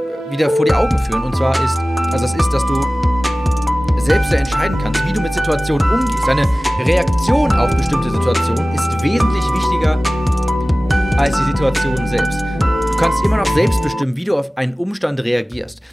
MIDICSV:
0, 0, Header, 1, 8, 480
1, 0, Start_track
1, 0, Key_signature, 1, "minor"
1, 0, Tempo, 425532
1, 782, Time_signature, 4, 2, 24, 8
1, 15825, End_track
2, 0, Start_track
2, 0, Title_t, "Grand piano"
2, 0, Program_c, 0, 0
2, 0, Note_on_c, 0, 71, 84
2, 500, Note_off_c, 0, 71, 0
2, 532, Note_on_c, 0, 69, 82
2, 749, Note_off_c, 0, 69, 0
2, 782, Note_on_c, 0, 88, 105
2, 1233, Note_off_c, 0, 88, 0
2, 1266, Note_on_c, 0, 86, 81
2, 1715, Note_off_c, 0, 86, 0
2, 1743, Note_on_c, 0, 88, 87
2, 2194, Note_off_c, 0, 88, 0
2, 2222, Note_on_c, 0, 88, 84
2, 2673, Note_off_c, 0, 88, 0
2, 2698, Note_on_c, 0, 86, 111
2, 3151, Note_off_c, 0, 86, 0
2, 3187, Note_on_c, 0, 83, 84
2, 3636, Note_off_c, 0, 83, 0
2, 3658, Note_on_c, 0, 86, 85
2, 4111, Note_off_c, 0, 86, 0
2, 4139, Note_on_c, 0, 83, 87
2, 4592, Note_off_c, 0, 83, 0
2, 4622, Note_on_c, 0, 90, 100
2, 5073, Note_off_c, 0, 90, 0
2, 5101, Note_on_c, 0, 88, 87
2, 5552, Note_off_c, 0, 88, 0
2, 5583, Note_on_c, 0, 90, 85
2, 6034, Note_off_c, 0, 90, 0
2, 6063, Note_on_c, 0, 90, 95
2, 6514, Note_off_c, 0, 90, 0
2, 6548, Note_on_c, 0, 88, 92
2, 6996, Note_off_c, 0, 88, 0
2, 7028, Note_on_c, 0, 84, 81
2, 7476, Note_off_c, 0, 84, 0
2, 7506, Note_on_c, 0, 83, 86
2, 8181, Note_off_c, 0, 83, 0
2, 8211, Note_on_c, 0, 81, 84
2, 8429, Note_off_c, 0, 81, 0
2, 8463, Note_on_c, 0, 88, 104
2, 8914, Note_off_c, 0, 88, 0
2, 8947, Note_on_c, 0, 86, 79
2, 9396, Note_off_c, 0, 86, 0
2, 9423, Note_on_c, 0, 88, 93
2, 9874, Note_off_c, 0, 88, 0
2, 9903, Note_on_c, 0, 88, 84
2, 10354, Note_off_c, 0, 88, 0
2, 10379, Note_on_c, 0, 86, 114
2, 10832, Note_off_c, 0, 86, 0
2, 10869, Note_on_c, 0, 83, 85
2, 11317, Note_off_c, 0, 83, 0
2, 11338, Note_on_c, 0, 86, 85
2, 11791, Note_off_c, 0, 86, 0
2, 11819, Note_on_c, 0, 83, 86
2, 12271, Note_off_c, 0, 83, 0
2, 12302, Note_on_c, 0, 90, 102
2, 12753, Note_off_c, 0, 90, 0
2, 12781, Note_on_c, 0, 88, 89
2, 13233, Note_off_c, 0, 88, 0
2, 13264, Note_on_c, 0, 90, 84
2, 13714, Note_off_c, 0, 90, 0
2, 13746, Note_on_c, 0, 90, 94
2, 14195, Note_off_c, 0, 90, 0
2, 14226, Note_on_c, 0, 88, 92
2, 14675, Note_off_c, 0, 88, 0
2, 14705, Note_on_c, 0, 84, 80
2, 15155, Note_off_c, 0, 84, 0
2, 15183, Note_on_c, 0, 83, 87
2, 15825, Note_off_c, 0, 83, 0
2, 15825, End_track
3, 0, Start_track
3, 0, Title_t, "Flute"
3, 0, Program_c, 1, 73
3, 781, Note_on_c, 1, 79, 110
3, 1232, Note_off_c, 1, 79, 0
3, 1261, Note_on_c, 1, 81, 77
3, 1490, Note_off_c, 1, 81, 0
3, 1506, Note_on_c, 1, 83, 81
3, 1732, Note_off_c, 1, 83, 0
3, 1743, Note_on_c, 1, 81, 99
3, 1971, Note_off_c, 1, 81, 0
3, 1984, Note_on_c, 1, 79, 92
3, 2660, Note_off_c, 1, 79, 0
3, 2699, Note_on_c, 1, 83, 116
3, 3615, Note_off_c, 1, 83, 0
3, 3663, Note_on_c, 1, 81, 92
3, 4114, Note_off_c, 1, 81, 0
3, 4624, Note_on_c, 1, 79, 124
3, 5074, Note_off_c, 1, 79, 0
3, 5103, Note_on_c, 1, 81, 89
3, 5331, Note_off_c, 1, 81, 0
3, 5338, Note_on_c, 1, 83, 83
3, 5568, Note_off_c, 1, 83, 0
3, 5585, Note_on_c, 1, 81, 90
3, 5811, Note_off_c, 1, 81, 0
3, 5824, Note_on_c, 1, 79, 92
3, 6500, Note_off_c, 1, 79, 0
3, 6543, Note_on_c, 1, 83, 118
3, 7457, Note_off_c, 1, 83, 0
3, 7501, Note_on_c, 1, 81, 90
3, 8178, Note_off_c, 1, 81, 0
3, 8219, Note_on_c, 1, 79, 89
3, 8448, Note_off_c, 1, 79, 0
3, 8462, Note_on_c, 1, 79, 119
3, 8913, Note_off_c, 1, 79, 0
3, 8943, Note_on_c, 1, 81, 79
3, 9170, Note_off_c, 1, 81, 0
3, 9187, Note_on_c, 1, 83, 86
3, 9413, Note_off_c, 1, 83, 0
3, 9422, Note_on_c, 1, 81, 101
3, 9650, Note_off_c, 1, 81, 0
3, 9663, Note_on_c, 1, 79, 90
3, 10339, Note_off_c, 1, 79, 0
3, 10380, Note_on_c, 1, 83, 114
3, 11296, Note_off_c, 1, 83, 0
3, 11345, Note_on_c, 1, 81, 88
3, 11795, Note_off_c, 1, 81, 0
3, 12303, Note_on_c, 1, 79, 127
3, 12754, Note_off_c, 1, 79, 0
3, 12783, Note_on_c, 1, 81, 89
3, 13010, Note_off_c, 1, 81, 0
3, 13018, Note_on_c, 1, 83, 88
3, 13248, Note_off_c, 1, 83, 0
3, 13265, Note_on_c, 1, 81, 92
3, 13491, Note_off_c, 1, 81, 0
3, 13504, Note_on_c, 1, 79, 92
3, 14180, Note_off_c, 1, 79, 0
3, 14222, Note_on_c, 1, 83, 121
3, 15137, Note_off_c, 1, 83, 0
3, 15180, Note_on_c, 1, 81, 91
3, 15825, Note_off_c, 1, 81, 0
3, 15825, End_track
4, 0, Start_track
4, 0, Title_t, "Ambient pad"
4, 0, Program_c, 2, 92
4, 783, Note_on_c, 2, 59, 74
4, 784, Note_on_c, 2, 71, 88
4, 785, Note_on_c, 2, 55, 84
4, 786, Note_on_c, 2, 64, 78
4, 2684, Note_off_c, 2, 55, 0
4, 2685, Note_off_c, 2, 64, 0
4, 2702, Note_on_c, 2, 50, 83
4, 2702, Note_on_c, 2, 62, 77
4, 4584, Note_off_c, 2, 59, 0
4, 4584, Note_off_c, 2, 71, 0
4, 4623, Note_on_c, 2, 71, 92
4, 4624, Note_on_c, 2, 67, 77
4, 6503, Note_off_c, 2, 50, 0
4, 6503, Note_off_c, 2, 62, 0
4, 6523, Note_off_c, 2, 71, 0
4, 6524, Note_off_c, 2, 67, 0
4, 6541, Note_on_c, 2, 52, 80
4, 6541, Note_on_c, 2, 60, 74
4, 6541, Note_on_c, 2, 69, 77
4, 6543, Note_on_c, 2, 72, 90
4, 8443, Note_off_c, 2, 60, 0
4, 8443, Note_off_c, 2, 69, 0
4, 8443, Note_off_c, 2, 72, 0
4, 8464, Note_on_c, 2, 67, 74
4, 8465, Note_on_c, 2, 59, 73
4, 8465, Note_on_c, 2, 71, 91
4, 10343, Note_off_c, 2, 52, 0
4, 10364, Note_off_c, 2, 67, 0
4, 10364, Note_off_c, 2, 71, 0
4, 10384, Note_on_c, 2, 50, 82
4, 10384, Note_on_c, 2, 66, 78
4, 10384, Note_on_c, 2, 71, 95
4, 12265, Note_off_c, 2, 59, 0
4, 12284, Note_off_c, 2, 66, 0
4, 12284, Note_off_c, 2, 71, 0
4, 12301, Note_on_c, 2, 59, 73
4, 12302, Note_on_c, 2, 62, 77
4, 12303, Note_on_c, 2, 71, 88
4, 14185, Note_off_c, 2, 50, 0
4, 14203, Note_off_c, 2, 59, 0
4, 14203, Note_off_c, 2, 62, 0
4, 14203, Note_off_c, 2, 71, 0
4, 14222, Note_on_c, 2, 48, 84
4, 14222, Note_on_c, 2, 57, 75
4, 14222, Note_on_c, 2, 64, 75
4, 14222, Note_on_c, 2, 72, 95
4, 15825, Note_off_c, 2, 48, 0
4, 15825, Note_off_c, 2, 57, 0
4, 15825, Note_off_c, 2, 64, 0
4, 15825, Note_off_c, 2, 72, 0
4, 15825, End_track
5, 0, Start_track
5, 0, Title_t, "Synth keys"
5, 0, Program_c, 3, 88
5, 8396, Note_on_c, 3, 52, 74
5, 8439, Note_on_c, 3, 55, 62
5, 8483, Note_on_c, 3, 59, 64
5, 8527, Note_on_c, 3, 67, 75
5, 8706, Control_c, 3, 64, 127
5, 10310, Note_off_c, 3, 52, 0
5, 10314, Note_on_c, 3, 50, 68
5, 10332, Note_off_c, 3, 55, 0
5, 10354, Note_off_c, 3, 59, 0
5, 10358, Note_on_c, 3, 54, 64
5, 10377, Note_off_c, 3, 67, 0
5, 10396, Control_c, 3, 64, 0
5, 10401, Note_on_c, 3, 59, 62
5, 10445, Note_on_c, 3, 66, 73
5, 10612, Control_c, 3, 64, 127
5, 12222, Note_off_c, 3, 50, 0
5, 12235, Note_on_c, 3, 50, 70
5, 12251, Note_off_c, 3, 54, 0
5, 12273, Note_off_c, 3, 59, 0
5, 12279, Note_on_c, 3, 55, 64
5, 12296, Note_off_c, 3, 66, 0
5, 12318, Control_c, 3, 64, 0
5, 12322, Note_on_c, 3, 59, 63
5, 12366, Note_on_c, 3, 54, 73
5, 12512, Control_c, 3, 64, 127
5, 14150, Note_off_c, 3, 50, 0
5, 14157, Note_on_c, 3, 52, 67
5, 14172, Note_off_c, 3, 55, 0
5, 14194, Note_off_c, 3, 59, 0
5, 14200, Note_on_c, 3, 57, 63
5, 14216, Note_off_c, 3, 54, 0
5, 14237, Control_c, 3, 64, 0
5, 14244, Note_on_c, 3, 60, 61
5, 14287, Note_on_c, 3, 69, 74
5, 14431, Control_c, 3, 64, 127
5, 15825, Note_off_c, 3, 52, 0
5, 15825, Note_off_c, 3, 57, 0
5, 15825, Note_off_c, 3, 60, 0
5, 15825, Note_off_c, 3, 69, 0
5, 15825, End_track
6, 0, Start_track
6, 0, Title_t, "808-style bass"
6, 0, Program_c, 4, 38
6, 782, Note_on_c, 4, 28, 112
6, 1012, Note_off_c, 4, 28, 0
6, 1023, Note_on_c, 4, 28, 103
6, 1483, Note_off_c, 4, 28, 0
6, 1501, Note_on_c, 4, 40, 104
6, 2657, Note_off_c, 4, 40, 0
6, 2702, Note_on_c, 4, 35, 118
6, 3393, Note_off_c, 4, 35, 0
6, 3422, Note_on_c, 4, 35, 103
6, 3883, Note_off_c, 4, 35, 0
6, 3902, Note_on_c, 4, 35, 110
6, 4363, Note_off_c, 4, 35, 0
6, 4382, Note_on_c, 4, 35, 109
6, 4612, Note_off_c, 4, 35, 0
6, 4622, Note_on_c, 4, 31, 115
6, 4852, Note_off_c, 4, 31, 0
6, 4863, Note_on_c, 4, 31, 102
6, 5323, Note_off_c, 4, 31, 0
6, 5340, Note_on_c, 4, 31, 102
6, 6496, Note_off_c, 4, 31, 0
6, 6542, Note_on_c, 4, 33, 118
6, 7233, Note_off_c, 4, 33, 0
6, 7262, Note_on_c, 4, 33, 107
6, 7623, Note_on_c, 4, 48, 100
6, 7640, Note_off_c, 4, 33, 0
6, 7736, Note_off_c, 4, 48, 0
6, 7742, Note_on_c, 4, 33, 110
6, 7972, Note_off_c, 4, 33, 0
6, 7982, Note_on_c, 4, 33, 108
6, 8212, Note_off_c, 4, 33, 0
6, 8222, Note_on_c, 4, 31, 107
6, 8452, Note_off_c, 4, 31, 0
6, 8463, Note_on_c, 4, 28, 115
6, 8693, Note_off_c, 4, 28, 0
6, 8703, Note_on_c, 4, 28, 107
6, 9163, Note_off_c, 4, 28, 0
6, 9184, Note_on_c, 4, 40, 100
6, 10338, Note_off_c, 4, 40, 0
6, 10382, Note_on_c, 4, 35, 116
6, 11073, Note_off_c, 4, 35, 0
6, 11102, Note_on_c, 4, 35, 104
6, 11563, Note_off_c, 4, 35, 0
6, 11581, Note_on_c, 4, 35, 110
6, 12042, Note_off_c, 4, 35, 0
6, 12061, Note_on_c, 4, 35, 106
6, 12292, Note_off_c, 4, 35, 0
6, 12301, Note_on_c, 4, 31, 113
6, 12532, Note_off_c, 4, 31, 0
6, 12542, Note_on_c, 4, 31, 105
6, 13003, Note_off_c, 4, 31, 0
6, 13019, Note_on_c, 4, 31, 102
6, 14175, Note_off_c, 4, 31, 0
6, 14222, Note_on_c, 4, 33, 112
6, 14913, Note_off_c, 4, 33, 0
6, 14941, Note_on_c, 4, 33, 104
6, 15301, Note_on_c, 4, 48, 103
6, 15318, Note_off_c, 4, 33, 0
6, 15413, Note_off_c, 4, 48, 0
6, 15420, Note_on_c, 4, 33, 111
6, 15651, Note_off_c, 4, 33, 0
6, 15825, End_track
7, 0, Start_track
7, 0, Title_t, "Swell"
7, 0, Program_c, 5, 103
7, 0, Note_on_c, 5, 60, 83
7, 782, Note_off_c, 5, 60, 0
7, 15825, End_track
8, 0, Start_track
8, 0, Title_t, "Drums"
8, 782, Note_on_c, 9, 36, 126
8, 782, Note_on_c, 9, 42, 73
8, 895, Note_off_c, 9, 36, 0
8, 895, Note_off_c, 9, 42, 0
8, 1023, Note_on_c, 9, 36, 102
8, 1023, Note_on_c, 9, 42, 50
8, 1103, Note_off_c, 9, 42, 0
8, 1103, Note_on_c, 9, 42, 66
8, 1136, Note_off_c, 9, 36, 0
8, 1183, Note_off_c, 9, 42, 0
8, 1183, Note_on_c, 9, 42, 88
8, 1263, Note_off_c, 9, 42, 0
8, 1263, Note_on_c, 9, 42, 76
8, 1376, Note_off_c, 9, 42, 0
8, 1743, Note_on_c, 9, 39, 107
8, 1743, Note_on_c, 9, 42, 79
8, 1856, Note_off_c, 9, 39, 0
8, 1856, Note_off_c, 9, 42, 0
8, 1982, Note_on_c, 9, 42, 81
8, 2095, Note_off_c, 9, 42, 0
8, 2222, Note_on_c, 9, 42, 59
8, 2302, Note_off_c, 9, 42, 0
8, 2302, Note_on_c, 9, 42, 59
8, 2382, Note_off_c, 9, 42, 0
8, 2382, Note_on_c, 9, 42, 61
8, 2462, Note_off_c, 9, 42, 0
8, 2462, Note_on_c, 9, 42, 73
8, 2574, Note_off_c, 9, 42, 0
8, 2702, Note_on_c, 9, 36, 127
8, 2702, Note_on_c, 9, 42, 74
8, 2814, Note_off_c, 9, 42, 0
8, 2815, Note_off_c, 9, 36, 0
8, 2942, Note_on_c, 9, 42, 70
8, 3023, Note_off_c, 9, 42, 0
8, 3023, Note_on_c, 9, 42, 67
8, 3103, Note_off_c, 9, 42, 0
8, 3103, Note_on_c, 9, 42, 69
8, 3182, Note_off_c, 9, 42, 0
8, 3182, Note_on_c, 9, 42, 78
8, 3295, Note_off_c, 9, 42, 0
8, 3422, Note_on_c, 9, 36, 99
8, 3535, Note_off_c, 9, 36, 0
8, 3662, Note_on_c, 9, 39, 110
8, 3662, Note_on_c, 9, 42, 78
8, 3775, Note_off_c, 9, 39, 0
8, 3775, Note_off_c, 9, 42, 0
8, 3901, Note_on_c, 9, 36, 95
8, 3902, Note_on_c, 9, 42, 62
8, 3963, Note_off_c, 9, 42, 0
8, 3963, Note_on_c, 9, 42, 64
8, 4014, Note_off_c, 9, 36, 0
8, 4023, Note_off_c, 9, 42, 0
8, 4023, Note_on_c, 9, 42, 67
8, 4083, Note_off_c, 9, 42, 0
8, 4083, Note_on_c, 9, 42, 65
8, 4143, Note_off_c, 9, 42, 0
8, 4143, Note_on_c, 9, 42, 72
8, 4256, Note_off_c, 9, 42, 0
8, 4382, Note_on_c, 9, 36, 101
8, 4495, Note_off_c, 9, 36, 0
8, 4623, Note_on_c, 9, 36, 125
8, 4623, Note_on_c, 9, 42, 73
8, 4735, Note_off_c, 9, 36, 0
8, 4735, Note_off_c, 9, 42, 0
8, 4863, Note_on_c, 9, 36, 106
8, 4863, Note_on_c, 9, 42, 50
8, 4943, Note_off_c, 9, 42, 0
8, 4943, Note_on_c, 9, 42, 69
8, 4976, Note_off_c, 9, 36, 0
8, 5022, Note_off_c, 9, 42, 0
8, 5022, Note_on_c, 9, 42, 86
8, 5103, Note_off_c, 9, 42, 0
8, 5103, Note_on_c, 9, 42, 75
8, 5215, Note_off_c, 9, 42, 0
8, 5582, Note_on_c, 9, 39, 107
8, 5582, Note_on_c, 9, 42, 80
8, 5695, Note_off_c, 9, 39, 0
8, 5695, Note_off_c, 9, 42, 0
8, 5822, Note_on_c, 9, 42, 81
8, 5935, Note_off_c, 9, 42, 0
8, 6063, Note_on_c, 9, 42, 62
8, 6143, Note_off_c, 9, 42, 0
8, 6143, Note_on_c, 9, 42, 62
8, 6222, Note_off_c, 9, 42, 0
8, 6222, Note_on_c, 9, 42, 60
8, 6302, Note_off_c, 9, 42, 0
8, 6302, Note_on_c, 9, 42, 72
8, 6415, Note_off_c, 9, 42, 0
8, 6542, Note_on_c, 9, 36, 127
8, 6542, Note_on_c, 9, 42, 75
8, 6655, Note_off_c, 9, 36, 0
8, 6655, Note_off_c, 9, 42, 0
8, 6782, Note_on_c, 9, 42, 53
8, 6842, Note_off_c, 9, 42, 0
8, 6842, Note_on_c, 9, 42, 62
8, 6902, Note_off_c, 9, 42, 0
8, 6902, Note_on_c, 9, 42, 73
8, 6962, Note_off_c, 9, 42, 0
8, 6962, Note_on_c, 9, 42, 86
8, 7022, Note_off_c, 9, 42, 0
8, 7022, Note_on_c, 9, 42, 74
8, 7135, Note_off_c, 9, 42, 0
8, 7262, Note_on_c, 9, 36, 101
8, 7262, Note_on_c, 9, 46, 61
8, 7375, Note_off_c, 9, 36, 0
8, 7375, Note_off_c, 9, 46, 0
8, 7502, Note_on_c, 9, 39, 110
8, 7503, Note_on_c, 9, 42, 80
8, 7615, Note_off_c, 9, 39, 0
8, 7615, Note_off_c, 9, 42, 0
8, 7742, Note_on_c, 9, 36, 94
8, 7742, Note_on_c, 9, 42, 46
8, 7803, Note_off_c, 9, 42, 0
8, 7803, Note_on_c, 9, 42, 56
8, 7854, Note_off_c, 9, 36, 0
8, 7862, Note_off_c, 9, 42, 0
8, 7862, Note_on_c, 9, 42, 68
8, 7922, Note_off_c, 9, 42, 0
8, 7922, Note_on_c, 9, 42, 78
8, 7982, Note_off_c, 9, 42, 0
8, 7982, Note_on_c, 9, 36, 98
8, 7982, Note_on_c, 9, 42, 44
8, 8042, Note_off_c, 9, 42, 0
8, 8042, Note_on_c, 9, 42, 54
8, 8095, Note_off_c, 9, 36, 0
8, 8102, Note_off_c, 9, 42, 0
8, 8102, Note_on_c, 9, 42, 62
8, 8162, Note_off_c, 9, 42, 0
8, 8162, Note_on_c, 9, 42, 75
8, 8222, Note_on_c, 9, 36, 99
8, 8275, Note_off_c, 9, 42, 0
8, 8334, Note_off_c, 9, 36, 0
8, 8462, Note_on_c, 9, 36, 127
8, 8462, Note_on_c, 9, 42, 73
8, 8574, Note_off_c, 9, 42, 0
8, 8575, Note_off_c, 9, 36, 0
8, 8702, Note_on_c, 9, 42, 53
8, 8703, Note_on_c, 9, 36, 104
8, 8782, Note_off_c, 9, 42, 0
8, 8782, Note_on_c, 9, 42, 66
8, 8816, Note_off_c, 9, 36, 0
8, 8863, Note_off_c, 9, 42, 0
8, 8863, Note_on_c, 9, 42, 91
8, 8943, Note_off_c, 9, 42, 0
8, 8943, Note_on_c, 9, 42, 76
8, 9055, Note_off_c, 9, 42, 0
8, 9423, Note_on_c, 9, 39, 106
8, 9423, Note_on_c, 9, 42, 78
8, 9535, Note_off_c, 9, 39, 0
8, 9536, Note_off_c, 9, 42, 0
8, 9663, Note_on_c, 9, 42, 78
8, 9775, Note_off_c, 9, 42, 0
8, 9903, Note_on_c, 9, 42, 61
8, 9984, Note_off_c, 9, 42, 0
8, 9984, Note_on_c, 9, 42, 62
8, 10063, Note_off_c, 9, 42, 0
8, 10063, Note_on_c, 9, 42, 60
8, 10143, Note_off_c, 9, 42, 0
8, 10143, Note_on_c, 9, 42, 73
8, 10255, Note_off_c, 9, 42, 0
8, 10382, Note_on_c, 9, 36, 126
8, 10382, Note_on_c, 9, 42, 77
8, 10495, Note_off_c, 9, 36, 0
8, 10495, Note_off_c, 9, 42, 0
8, 10622, Note_on_c, 9, 42, 71
8, 10702, Note_off_c, 9, 42, 0
8, 10702, Note_on_c, 9, 42, 69
8, 10782, Note_off_c, 9, 42, 0
8, 10782, Note_on_c, 9, 42, 74
8, 10862, Note_off_c, 9, 42, 0
8, 10862, Note_on_c, 9, 42, 79
8, 10975, Note_off_c, 9, 42, 0
8, 11102, Note_on_c, 9, 36, 103
8, 11215, Note_off_c, 9, 36, 0
8, 11341, Note_on_c, 9, 39, 106
8, 11341, Note_on_c, 9, 42, 76
8, 11453, Note_off_c, 9, 39, 0
8, 11454, Note_off_c, 9, 42, 0
8, 11580, Note_on_c, 9, 36, 94
8, 11581, Note_on_c, 9, 42, 62
8, 11641, Note_off_c, 9, 42, 0
8, 11641, Note_on_c, 9, 42, 63
8, 11693, Note_off_c, 9, 36, 0
8, 11702, Note_off_c, 9, 42, 0
8, 11702, Note_on_c, 9, 42, 64
8, 11761, Note_off_c, 9, 42, 0
8, 11761, Note_on_c, 9, 42, 67
8, 11821, Note_off_c, 9, 42, 0
8, 11821, Note_on_c, 9, 42, 74
8, 11934, Note_off_c, 9, 42, 0
8, 12061, Note_on_c, 9, 36, 99
8, 12174, Note_off_c, 9, 36, 0
8, 12301, Note_on_c, 9, 36, 127
8, 12301, Note_on_c, 9, 42, 74
8, 12414, Note_off_c, 9, 36, 0
8, 12414, Note_off_c, 9, 42, 0
8, 12541, Note_on_c, 9, 42, 51
8, 12542, Note_on_c, 9, 36, 104
8, 12621, Note_off_c, 9, 42, 0
8, 12621, Note_on_c, 9, 42, 68
8, 12654, Note_off_c, 9, 36, 0
8, 12700, Note_off_c, 9, 42, 0
8, 12700, Note_on_c, 9, 42, 90
8, 12781, Note_off_c, 9, 42, 0
8, 12781, Note_on_c, 9, 42, 76
8, 12894, Note_off_c, 9, 42, 0
8, 13260, Note_on_c, 9, 39, 112
8, 13261, Note_on_c, 9, 42, 78
8, 13373, Note_off_c, 9, 39, 0
8, 13373, Note_off_c, 9, 42, 0
8, 13500, Note_on_c, 9, 42, 77
8, 13613, Note_off_c, 9, 42, 0
8, 13740, Note_on_c, 9, 42, 60
8, 13820, Note_off_c, 9, 42, 0
8, 13820, Note_on_c, 9, 42, 60
8, 13900, Note_off_c, 9, 42, 0
8, 13900, Note_on_c, 9, 42, 60
8, 13980, Note_off_c, 9, 42, 0
8, 13980, Note_on_c, 9, 42, 74
8, 14093, Note_off_c, 9, 42, 0
8, 14221, Note_on_c, 9, 36, 125
8, 14221, Note_on_c, 9, 42, 75
8, 14333, Note_off_c, 9, 42, 0
8, 14334, Note_off_c, 9, 36, 0
8, 14461, Note_on_c, 9, 42, 49
8, 14521, Note_off_c, 9, 42, 0
8, 14521, Note_on_c, 9, 42, 62
8, 14581, Note_off_c, 9, 42, 0
8, 14581, Note_on_c, 9, 42, 74
8, 14641, Note_off_c, 9, 42, 0
8, 14641, Note_on_c, 9, 42, 88
8, 14701, Note_off_c, 9, 42, 0
8, 14701, Note_on_c, 9, 42, 77
8, 14814, Note_off_c, 9, 42, 0
8, 14941, Note_on_c, 9, 36, 102
8, 14941, Note_on_c, 9, 46, 64
8, 15054, Note_off_c, 9, 36, 0
8, 15054, Note_off_c, 9, 46, 0
8, 15181, Note_on_c, 9, 39, 112
8, 15181, Note_on_c, 9, 42, 77
8, 15293, Note_off_c, 9, 39, 0
8, 15294, Note_off_c, 9, 42, 0
8, 15420, Note_on_c, 9, 36, 95
8, 15421, Note_on_c, 9, 42, 46
8, 15481, Note_off_c, 9, 42, 0
8, 15481, Note_on_c, 9, 42, 55
8, 15533, Note_off_c, 9, 36, 0
8, 15541, Note_off_c, 9, 42, 0
8, 15541, Note_on_c, 9, 42, 69
8, 15601, Note_off_c, 9, 42, 0
8, 15601, Note_on_c, 9, 42, 80
8, 15714, Note_off_c, 9, 42, 0
8, 15825, End_track
0, 0, End_of_file